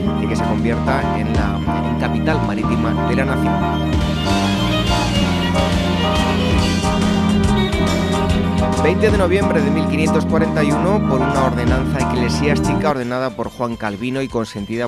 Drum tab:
SH |--------|--------|-x-x-x-x|-x-x-x-x|
SD |----o---|----o---|----o---|----o---|
BD |----o---|----o---|----o---|----o---|

SH |-x-x-x-x|
SD |----o---|
BD |----o---|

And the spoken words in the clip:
de que se convierta en la en capital marítima de la nación. 20 de noviembre de 1541, por una ordenanza eclesiástica ordenada por Juan Calvino y consentida